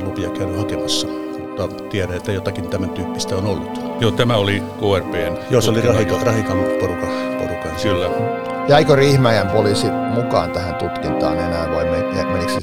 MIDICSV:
0, 0, Header, 1, 9, 480
1, 0, Start_track
1, 0, Tempo, 750000
1, 1303, Time_signature, 4, 2, 24, 8
1, 8056, End_track
2, 0, Start_track
2, 0, Title_t, "Violin section"
2, 0, Program_c, 0, 48
2, 7066, Note_on_c, 0, 84, 58
2, 7068, Note_on_c, 0, 93, 57
2, 8056, Note_off_c, 0, 84, 0
2, 8056, Note_off_c, 0, 93, 0
2, 8056, End_track
3, 0, Start_track
3, 0, Title_t, "Violin section"
3, 0, Program_c, 1, 48
3, 0, Note_on_c, 1, 75, 39
3, 1277, Note_off_c, 1, 75, 0
3, 1306, Note_on_c, 1, 74, 46
3, 3199, Note_off_c, 1, 74, 0
3, 3223, Note_on_c, 1, 75, 59
3, 5118, Note_off_c, 1, 75, 0
3, 5150, Note_on_c, 1, 77, 65
3, 7066, Note_off_c, 1, 77, 0
3, 7066, Note_on_c, 1, 75, 68
3, 8056, Note_off_c, 1, 75, 0
3, 8056, End_track
4, 0, Start_track
4, 0, Title_t, "Violin section"
4, 0, Program_c, 2, 48
4, 0, Note_on_c, 2, 72, 41
4, 1279, Note_off_c, 2, 72, 0
4, 1304, Note_on_c, 2, 69, 49
4, 3198, Note_off_c, 2, 69, 0
4, 3224, Note_on_c, 2, 72, 59
4, 7038, Note_off_c, 2, 72, 0
4, 7072, Note_on_c, 2, 72, 77
4, 8056, Note_off_c, 2, 72, 0
4, 8056, End_track
5, 0, Start_track
5, 0, Title_t, "Viola section"
5, 0, Program_c, 3, 48
5, 0, Note_on_c, 3, 60, 41
5, 1279, Note_off_c, 3, 60, 0
5, 1303, Note_on_c, 3, 59, 48
5, 3198, Note_off_c, 3, 59, 0
5, 3225, Note_on_c, 3, 60, 63
5, 5118, Note_off_c, 3, 60, 0
5, 5138, Note_on_c, 3, 60, 70
5, 7515, Note_off_c, 3, 60, 0
5, 7542, Note_on_c, 3, 60, 64
5, 8056, Note_off_c, 3, 60, 0
5, 8056, End_track
6, 0, Start_track
6, 0, Title_t, "French horn section"
6, 0, Program_c, 4, 60
6, 0, Note_on_c, 4, 55, 44
6, 0, Note_on_c, 4, 63, 46
6, 1191, Note_off_c, 4, 55, 0
6, 1191, Note_off_c, 4, 63, 0
6, 1300, Note_on_c, 4, 59, 55
6, 1305, Note_on_c, 4, 57, 52
6, 3196, Note_off_c, 4, 59, 0
6, 3198, Note_off_c, 4, 57, 0
6, 3224, Note_on_c, 4, 55, 60
6, 3228, Note_on_c, 4, 63, 61
6, 3396, Note_off_c, 4, 55, 0
6, 3398, Note_off_c, 4, 63, 0
6, 4184, Note_on_c, 4, 63, 63
6, 4187, Note_on_c, 4, 55, 62
6, 4355, Note_off_c, 4, 63, 0
6, 4357, Note_off_c, 4, 55, 0
6, 5147, Note_on_c, 4, 49, 70
6, 5149, Note_on_c, 4, 58, 69
6, 5317, Note_off_c, 4, 49, 0
6, 5318, Note_off_c, 4, 58, 0
6, 6098, Note_on_c, 4, 58, 68
6, 6101, Note_on_c, 4, 49, 70
6, 6272, Note_off_c, 4, 58, 0
6, 6274, Note_off_c, 4, 49, 0
6, 7070, Note_on_c, 4, 55, 73
6, 7072, Note_on_c, 4, 63, 71
6, 7239, Note_off_c, 4, 55, 0
6, 7240, Note_off_c, 4, 63, 0
6, 8025, Note_on_c, 4, 55, 57
6, 8026, Note_on_c, 4, 63, 62
6, 8056, Note_off_c, 4, 55, 0
6, 8056, Note_off_c, 4, 63, 0
6, 8056, End_track
7, 0, Start_track
7, 0, Title_t, "Cello section"
7, 0, Program_c, 5, 48
7, 0, Note_on_c, 5, 48, 43
7, 1300, Note_on_c, 5, 43, 52
7, 1303, Note_off_c, 5, 48, 0
7, 3222, Note_off_c, 5, 43, 0
7, 3225, Note_on_c, 5, 48, 67
7, 5118, Note_off_c, 5, 48, 0
7, 5145, Note_on_c, 5, 46, 81
7, 7064, Note_off_c, 5, 46, 0
7, 7070, Note_on_c, 5, 48, 78
7, 8056, Note_off_c, 5, 48, 0
7, 8056, End_track
8, 0, Start_track
8, 0, Title_t, "Double bass section"
8, 0, Program_c, 6, 48
8, 0, Note_on_c, 6, 36, 42
8, 1301, Note_on_c, 6, 31, 50
8, 1303, Note_off_c, 6, 36, 0
8, 3222, Note_off_c, 6, 31, 0
8, 3226, Note_on_c, 6, 36, 68
8, 5119, Note_off_c, 6, 36, 0
8, 5145, Note_on_c, 6, 34, 78
8, 7062, Note_on_c, 6, 36, 77
8, 7064, Note_off_c, 6, 34, 0
8, 8056, Note_off_c, 6, 36, 0
8, 8056, End_track
9, 0, Start_track
9, 0, Title_t, "Synth drone"
9, 0, Program_c, 7, 95
9, 0, Note_on_c, 7, 36, 60
9, 1302, Note_off_c, 7, 36, 0
9, 1302, Note_on_c, 7, 31, 64
9, 3222, Note_off_c, 7, 31, 0
9, 3224, Note_on_c, 7, 36, 73
9, 5144, Note_off_c, 7, 36, 0
9, 5154, Note_on_c, 7, 34, 77
9, 7068, Note_off_c, 7, 34, 0
9, 7071, Note_on_c, 7, 36, 74
9, 8056, Note_off_c, 7, 36, 0
9, 8056, End_track
0, 0, End_of_file